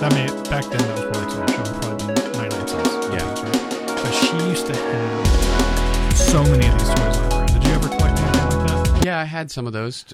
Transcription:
Already playing: analog synth bass C#2, tine electric piano D#4 E4 B4, analog synth pad G#4 C#5 B5 E6, riser
0.00 tine electric piano G#3 C#4 D#4, snare
0.04 tine electric piano E4 B4
0.10 snare, closed hi-hat
0.28 cross-stick, closed hi-hat
0.37 closed hi-hat
0.45 closed hi-hat, open hi-hat
0.54 closed hi-hat
0.62 closed hi-hat
0.71 soft synth lead C#5, snare
0.78 snare, closed hi-hat
0.88 analog synth bass B1, snare
0.96 soft synth lead B4, closed hi-hat
1.12 analog synth bass C#2, tine electric piano G#3 C#4 D#4 E4 B4, soft synth lead G#4, closed hi-hat
1.23 cross-stick
1.31 closed hi-hat
1.36 tine electric piano G#3 C#4 D#4
1.41 tine electric piano E4 B4
1.47 analog synth bass C#2, snare, closed hi-hat
1.65 closed hi-hat
1.73 closed hi-hat
1.82 closed hi-hat
1.99 closed hi-hat
2.09 soft synth lead C#5
2.16 snare, closed hi-hat
2.26 soft synth lead B4, cross-stick
2.34 snare, closed hi-hat
2.49 analog synth bass D#1, tine electric piano A#3 C#4 D#4 F#4 A#4, analog synth pad A#4 D#5 F#5 C#6, closed hi-hat
2.60 cross-stick
2.67 snare, closed hi-hat
2.73 tine electric piano A#3 C#4 D#4
2.77 tine electric piano F#4 A#4, snare
2.85 analog synth bass D#1, snare, closed hi-hat
3.02 closed hi-hat
3.11 closed hi-hat
3.19 closed hi-hat, open hi-hat
3.28 closed hi-hat
3.36 closed hi-hat
3.45 snare
3.54 snare, closed hi-hat
3.63 snare
3.71 analog synth bass A#1, snare, closed hi-hat
3.86 analog synth bass D#1, tine electric piano A#3 C#4 D#4 F#4 A#4, closed hi-hat
3.97 cross-stick, snare, closed hi-hat
4.05 snare, closed hi-hat
4.11 tine electric piano A#3 C#4 D#4, closed hi-hat
4.15 tine electric piano F#4 A#4, snare
4.22 analog synth bass D#1, snare, closed hi-hat
4.39 cross-stick, closed hi-hat
4.49 closed hi-hat
4.56 closed hi-hat
4.66 closed hi-hat
4.74 analog synth bass A#1, snare, closed hi-hat
4.79 tine electric piano A#3 C#4 D#4
4.84 tine electric piano F#4 C#5
5.23 analog synth bass E1, tine electric piano G#3 C#4 E4 F#4 B4, analog synth pad B4 G#5 C#6 E6, kick, closed hi-hat, downlifter
5.34 cross-stick
5.42 snare, closed hi-hat, shaker
5.48 tine electric piano G#3 C#4 E4, snare
5.53 tine electric piano F#4 B4
5.59 snare, closed hi-hat
5.76 cross-stick, closed hi-hat, shaker
5.86 closed hi-hat
5.94 closed hi-hat, open hi-hat
6.02 closed hi-hat
6.11 kick, closed hi-hat, shaker
6.20 soft synth lead C#5, snare
6.28 snare, closed hi-hat
6.37 analog synth bass C#2, kick, snare, closed hi-hat
6.45 soft synth lead B4, closed hi-hat, shaker
6.54 closed hi-hat
6.60 analog synth bass E1, tine electric piano G#3 C#4 E4 F#4 B4, kick, closed hi-hat
6.71 cross-stick
6.79 closed hi-hat, shaker
6.85 tine electric piano G#3 C#4 E4, soft synth lead E5
6.90 tine electric piano F#4 B4
6.97 analog synth bass E1, snare, closed hi-hat
7.14 closed hi-hat, shaker
7.23 closed hi-hat
7.31 soft synth lead G#5, closed hi-hat
7.48 kick, closed hi-hat, shaker
7.65 snare, closed hi-hat
7.74 cross-stick, closed hi-hat
7.82 snare, closed hi-hat, shaker
7.92 soft synth lead F#5, closed hi-hat
7.97 analog synth bass E1, tine electric piano G#3 C#4 E4 F#4 B4, kick, closed hi-hat
8.09 cross-stick
8.16 snare, closed hi-hat, shaker
8.22 tine electric piano G#3 C#4 E4, snare
8.27 tine electric piano F#4 B4
8.34 analog synth bass E1, snare, closed hi-hat
8.51 closed hi-hat, shaker
8.60 closed hi-hat
8.67 closed hi-hat, open hi-hat
8.77 closed hi-hat
8.85 kick, closed hi-hat, shaker
8.94 snare

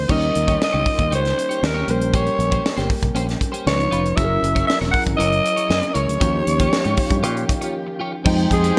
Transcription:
Already playing: tine electric piano F3 C4 D#4 A#4, alto saxophone C5
0.08 fingered electric bass D#2, string section D#3 A#3 C#4 F4 G4, tine electric piano G3 C#4 D#4 A#4, clean electric guitar D#4 G4 C#5, alto saxophone D#5, kick, crash
0.22 closed hi-hat
0.34 fingered electric bass D#2, muted clean electric guitar stroke, closed hi-hat
0.47 clean electric guitar D#4 G4 C#5, kick, closed hi-hat
0.60 alto saxophone D#5, muted clean electric guitar stroke, snare
0.72 fingered electric bass C#2, clean electric guitar D#4 G4 C#5
0.86 muted clean electric guitar stroke, kick, open hi-hat
0.98 fingered electric bass D#2, muted clean electric guitar stroke, kick, closed hi-hat
1.11 fingered electric bass C#2, clean electric guitar D#4 G4 C#5, alto saxophone C5, closed hi-hat
1.24 muted clean electric guitar stroke, snare, closed hi-hat
1.36 muted clean electric guitar stroke, closed hi-hat
1.49 clean electric guitar D#4 G4 C#5, closed hi-hat
1.62 fingered electric bass D#2, alto saxophone A#4, muted clean electric guitar stroke, snare
1.74 clean electric guitar D#4 G4 C#5
1.87 fingered electric bass A#1, tine electric piano G3 A#3 C#4 A#4, clean electric guitar C#4 G4 C5, alto saxophone C5, closed hi-hat
2.01 muted clean electric guitar stroke, closed hi-hat
2.13 clean electric guitar C#4 G4 C5, alto saxophone C#5, kick, closed hi-hat
2.26 closed hi-hat
2.39 fingered electric bass A#1, muted clean electric guitar stroke, closed hi-hat
2.51 clean electric guitar C#4 G4 C5, kick, closed hi-hat
2.64 muted clean electric guitar stroke, snare
2.77 fingered electric bass G1, clean electric guitar C#4 G4 C5, snare, closed hi-hat
2.90 muted clean electric guitar stroke, kick, open hi-hat
3.03 fingered electric bass C2, muted clean electric guitar stroke, kick, closed hi-hat
3.14 fingered electric bass A#1, clean electric guitar C#4 G4 C5, closed hi-hat
3.27 muted clean electric guitar stroke, snare, closed hi-hat
3.40 muted clean electric guitar stroke, kick, closed hi-hat
3.52 clean electric guitar C#4 G4 C5, closed hi-hat
3.66 fingered electric bass C#2, string section C#3 G#3 B3 D#4 F4, tine electric piano E3 C#4 D#4 B4, alto saxophone C#5, snare
3.73 tine electric piano F3
3.78 muted clean electric guitar stroke, closed hi-hat
3.91 fingered electric bass F1, clean electric guitar D#4 F4 B4, closed hi-hat
4.05 closed hi-hat
4.16 fingered electric bass F#1, tine electric piano F#3 C#4 E4 G#4, string section F#3 C#4 E4 G#4 A#4, clean electric guitar E4 A#4 C#5, alto saxophone E5, kick, closed hi-hat
4.24 tine electric piano A#4
4.42 fingered electric bass F#1, muted clean electric guitar stroke, closed hi-hat
4.55 clean electric guitar E4 A#4 C#5, kick, closed hi-hat
4.67 alto saxophone E5, muted clean electric guitar stroke, snare
4.81 fingered electric bass E1, clean electric guitar E4 A#4 C#5, snare, closed hi-hat
4.91 alto saxophone F#5, muted clean electric guitar stroke, kick, open hi-hat
5.06 fingered electric bass G#1, muted clean electric guitar stroke, kick, closed hi-hat
5.17 fingered electric bass F#1, clean electric guitar E4 A#4 C#5, alto saxophone D#5, closed hi-hat
5.32 muted clean electric guitar stroke, closed hi-hat
5.44 muted clean electric guitar stroke, closed hi-hat
5.56 clean electric guitar E4 A#4 C#5, closed hi-hat
5.70 fingered electric bass F#2, snare
5.82 muted clean electric guitar stroke, closed hi-hat
5.94 fingered electric bass C#2, clean electric guitar E4 A#4 C#5, alto saxophone C#5, closed hi-hat
6.07 fingered electric bass D2, muted clean electric guitar stroke, closed hi-hat
6.20 fingered electric bass D#2, string section D#3 A#3 F4 G4, tine electric piano F3 C#4 D#4 F#4, clean electric guitar F4 G4 C#5, kick, closed hi-hat
6.29 tine electric piano G4
6.46 fingered electric bass D#2, muted clean electric guitar stroke, closed hi-hat
6.59 clean electric guitar F4 G4 C#5, kick, closed hi-hat
6.72 muted clean electric guitar stroke, snare
6.84 fingered electric bass G#2, clean electric guitar F4 G4 C#5, closed hi-hat
6.97 muted clean electric guitar stroke, kick, open hi-hat
7.10 fingered electric bass G2, muted clean electric guitar stroke, kick, closed hi-hat
7.23 fingered electric bass A#2, clean electric guitar F4 G4 C#5, closed hi-hat
7.37 closed hi-hat
7.49 muted clean electric guitar stroke, kick, closed hi-hat
7.61 clean electric guitar F4 G4 C#5, closed hi-hat
7.87 muted clean electric guitar stroke
8.00 clean electric guitar F4 G4 C#5
8.12 muted clean electric guitar stroke
8.25 fingered electric bass F2, tine electric piano F3 G#3 D#4 G5, string section F3 C4 D#4 G#4 G5, clean electric guitar G#3 D#4 G4, horn section G#3 C5 G5, kick, crash
8.38 closed hi-hat
8.50 fingered electric bass F2, alto saxophone G#4, muted clean electric guitar stroke, kick, closed hi-hat
8.62 clean electric guitar G#3 D#4 G4, closed hi-hat

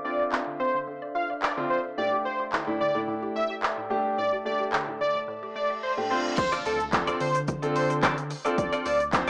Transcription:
Already playing: glass harmonica D4 A4 C5 E5 F5
0.05 grand piano C4 D4 F4, analog synth lead D5
0.20 synth arpeggio sound D5
0.32 synth arpeggio sound C4, clap
0.47 synth arpeggio sound D3
0.60 synth arpeggio sound C4, analog synth lead C5
0.75 synth arpeggio sound D3
0.87 synth arpeggio sound D3
1.02 synth arpeggio sound D5
1.15 synth arpeggio sound F4, analog synth lead F5
1.30 synth arpeggio sound D5
1.42 analog synth lead D5, clap
1.57 synth arpeggio sound D3, grand piano C4 D4 F4
1.70 analog synth lead C5, synth arpeggio sound D5
1.98 synth arpeggio sound A2, grand piano A3 D4 G4, glass harmonica A3 D5 G5, analog synth lead D5
2.12 synth arpeggio sound G4
2.25 analog synth lead C5
2.40 synth arpeggio sound G4
2.52 synth arpeggio sound D3, grand piano D4 E4, clap
2.67 synth arpeggio sound A2, grand piano A3 D4 E4
2.80 synth arpeggio sound D3, analog synth lead D5
2.94 synth arpeggio sound A2, grand piano A3 D4 E4
3.08 synth arpeggio sound A2
3.22 synth arpeggio sound G4
3.35 synth arpeggio sound A3, analog synth lead E5
3.50 synth arpeggio sound G4
3.63 clap
3.78 synth arpeggio sound A2
3.90 grand piano A3 D4 G4, synth arpeggio sound G4
4.18 synth arpeggio sound A2, analog synth lead D5, glass harmonica A5
4.33 synth arpeggio sound G4
4.45 grand piano A3 D4 G4, analog synth lead D5
4.60 synth arpeggio sound G4
4.73 synth arpeggio sound D3, clap
4.88 synth arpeggio sound A2
5.01 synth arpeggio sound D3, analog synth lead D5
5.15 synth arpeggio sound A2
5.28 synth arpeggio sound A2, reverse cymbal
5.43 synth arpeggio sound G4
5.56 synth arpeggio sound A3, analog synth lead D5
5.70 synth arpeggio sound G4
5.83 analog synth lead C5
5.97 synth arpeggio sound A2, grand piano A3 D4 G4
6.10 grand piano C4 D4 F4, glass harmonica D4 C5 F5, analog synth lead C5, synth arpeggio sound D5
6.38 sub bass D2, analog synth lead C5, muted clean electric guitar stroke, kick, closed hi-hat, crash, impact, shaker
6.52 clean electric guitar C4 F4 A4 D5, closed hi-hat, shaker
6.65 sub bass D2, clean electric guitar C4 F4 A4 D5, analog synth lead A4, open hi-hat, shaker
6.80 muted clean electric guitar stroke, closed hi-hat, shaker
6.93 grand piano C4 D4 F4 A4, muted clean electric guitar stroke, kick, clap, closed hi-hat, shaker
7.07 clean electric guitar C4 F4 A4 D5, closed hi-hat, shaker
7.20 sub bass D3, analog synth lead C5, muted clean electric guitar stroke, open hi-hat, shaker
7.35 muted clean electric guitar stroke, closed hi-hat, shaker
7.48 muted clean electric guitar stroke, kick, closed hi-hat, shaker
7.62 grand piano C4 D4 F4 A4, muted clean electric guitar stroke, closed hi-hat, shaker
7.76 analog synth lead C5, open hi-hat, shaker
7.90 muted clean electric guitar stroke, closed hi-hat, shaker
8.03 clean electric guitar C4 F4 A4 D5, kick, clap, closed hi-hat, shaker
8.17 muted clean electric guitar stroke, closed hi-hat, shaker
8.30 muted clean electric guitar stroke, open hi-hat, shaker
8.45 grand piano C4 D4 F4 A4, clean electric guitar C4 F4 A4 D5, closed hi-hat, shaker
8.58 sub bass D2, analog synth lead D5, kick, closed hi-hat, shaker
8.73 clean electric guitar C4 F4 A4 D5, closed hi-hat, shaker
8.85 sub bass D2, clean electric guitar C4 F4 A4 D5, analog synth lead D5, open hi-hat, shaker
9.00 muted clean electric guitar stroke, closed hi-hat, shaker
9.13 grand piano C4 D4 F4 C5, muted clean electric guitar stroke, kick, clap, closed hi-hat, shaker

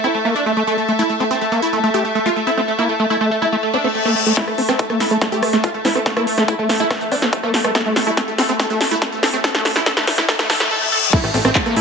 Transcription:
Already playing: synth texture A3, string section A4 E5 A5
0.04 acid bass C4, supersaw synth E4
0.14 supersaw synth A3
0.25 supersaw synth A3, acid bass A#3
0.36 supersaw synth D4
0.46 acid bass A3, supersaw synth A3
0.57 acid bass A3, supersaw synth A3
0.67 acid bass A3, supersaw synth A3
0.78 supersaw synth A3
0.88 acid bass A3, supersaw synth A3
0.99 acid bass A3, supersaw synth E4
1.10 supersaw synth A3
1.20 supersaw synth A3, acid bass C4
1.31 acid bass C4, supersaw synth C4
1.41 supersaw synth A3
1.52 supersaw synth A3, acid bass A#3
1.62 supersaw synth E4
1.73 supersaw synth A3, acid bass A3
1.83 supersaw synth A3, acid bass A3
1.94 acid bass A3, supersaw synth G4
2.05 supersaw synth A3
2.15 supersaw synth A3, acid bass A3
2.26 acid bass A3, supersaw synth F4
2.36 supersaw synth A3
2.47 acid bass C4, supersaw synth E4
2.57 supersaw synth A3, acid bass C4
2.68 supersaw synth A3
2.79 acid bass A#3, supersaw synth E4
2.89 supersaw synth A3
3.00 acid bass A3, supersaw synth A3
3.10 acid bass A3, supersaw synth E4
3.21 supersaw synth A3, acid bass A3
3.31 supersaw synth A3
3.42 acid bass A3, supersaw synth E4
3.52 supersaw synth A3, acid bass A3, reverse cymbal
3.63 supersaw synth A3
3.74 acid bass C4, supersaw synth D4
3.84 supersaw synth A3, acid bass C4
3.95 supersaw synth A3
4.05 supersaw synth A3, acid bass A#3
4.16 supersaw synth A3
4.26 supersaw synth A3, acid bass A3
4.37 acid bass A3, synth texture A3, supersaw synth E4, kick, snare, closed hi-hat, riser
4.48 supersaw synth A3, cross-stick
4.58 supersaw synth A3, acid bass C4, open hi-hat
4.69 supersaw synth C4, acid bass C4, cross-stick, snare, closed hi-hat
4.79 supersaw synth A3, kick, closed hi-hat
4.90 supersaw synth A3, acid bass A#3, cross-stick
5.00 supersaw synth E4, snare, open hi-hat
5.11 acid bass A3, supersaw synth A3, closed hi-hat
5.21 supersaw synth A3, acid bass A3, kick, cross-stick, snare, closed hi-hat
5.32 acid bass A3, supersaw synth G4, closed hi-hat
5.43 supersaw synth A3, cross-stick, open hi-hat
5.53 supersaw synth A3, acid bass A3, snare, closed hi-hat
5.64 acid bass A3, supersaw synth F4, kick, cross-stick, closed hi-hat
5.74 supersaw synth A3
5.85 acid bass C4, supersaw synth E4, snare, open hi-hat
5.95 supersaw synth A3, acid bass C4, cross-stick, closed hi-hat
6.06 supersaw synth A3, kick, snare, closed hi-hat
6.17 acid bass A#3, supersaw synth E4, cross-stick
6.27 supersaw synth A3, open hi-hat
6.38 supersaw synth A3, acid bass A3, cross-stick, snare, closed hi-hat
6.48 acid bass A3, supersaw synth E4, kick, closed hi-hat
6.59 acid bass A3, supersaw synth A3
6.69 supersaw synth A3, cross-stick, snare, open hi-hat
6.80 acid bass A3, supersaw synth E4, closed hi-hat
6.91 acid bass A3, supersaw synth A3, kick, cross-stick, snare, closed hi-hat
7.01 supersaw synth A3, closed hi-hat
7.12 acid bass C4, supersaw synth D4, cross-stick, open hi-hat
7.22 supersaw synth A3, acid bass C4, snare, closed hi-hat
7.33 supersaw synth A3, kick, closed hi-hat
7.43 supersaw synth A3, acid bass A#3, cross-stick
7.54 supersaw synth A3, snare, open hi-hat
7.64 acid bass A3, supersaw synth A3, cross-stick, closed hi-hat
7.75 acid bass A3, supersaw synth A4, kick, snare, closed hi-hat
7.86 acid bass A3, supersaw synth A3
7.96 supersaw synth A3, snare, open hi-hat
8.07 acid bass A3, supersaw synth E4, closed hi-hat
8.17 supersaw synth A3, acid bass A3, kick, snare, closed hi-hat
8.28 supersaw synth A3
8.38 acid bass C4, supersaw synth A4, snare, open hi-hat
8.49 supersaw synth A3, acid bass C4, closed hi-hat
8.60 acid bass A3, supersaw synth A4, kick, snare, closed hi-hat
8.70 supersaw synth A3, acid bass A3, closed hi-hat
8.81 supersaw synth A3, snare, open hi-hat
8.91 acid bass A3, supersaw synth E4, closed hi-hat
9.02 supersaw synth A3, acid bass A3, kick, snare, closed hi-hat
9.12 supersaw synth A3
9.23 acid bass C4, supersaw synth A4, snare, open hi-hat
9.33 supersaw synth A3, acid bass C4, closed hi-hat
9.44 acid bass A3, supersaw synth A4, kick, snare, closed hi-hat
9.55 supersaw synth A3, acid bass A3, snare
9.65 supersaw synth A3, snare, open hi-hat
9.76 acid bass A3, supersaw synth E4, snare
9.86 acid bass A3, supersaw synth A4, kick, snare, closed hi-hat
9.97 supersaw synth A3, acid bass A3, snare
10.07 supersaw synth A3, snare, open hi-hat
10.18 acid bass A3, supersaw synth E4, snare
10.29 acid bass A3, supersaw synth A4, kick, snare, closed hi-hat, reverse cymbal
10.39 acid bass A3, supersaw synth A3, snare, closed hi-hat
10.50 acid bass A3, supersaw synth A4, snare, open hi-hat
10.60 acid bass A3, supersaw synth A3, snare, closed hi-hat
10.71 supersaw synth A4
10.81 supersaw synth A3
10.92 supersaw synth A4
11.03 supersaw synth A3
11.13 synth texture A3, acid bass A3, supersaw synth E4, string section A4, kick, closed hi-hat, crash, downlifter
11.24 analog synth bass A1, supersaw synth A3, cross-stick, closed hi-hat
11.34 analog synth bass A1, supersaw synth A3, acid bass C4, string section E5, open hi-hat
11.45 analog synth bass A1, acid bass C4, supersaw synth C4, cross-stick, closed hi-hat
11.54 supersaw synth A3, string section A5, kick, clap, closed hi-hat
11.66 supersaw synth A3, acid bass A#3, cross-stick, closed hi-hat
11.76 analog synth bass A2, supersaw synth E4, open hi-hat

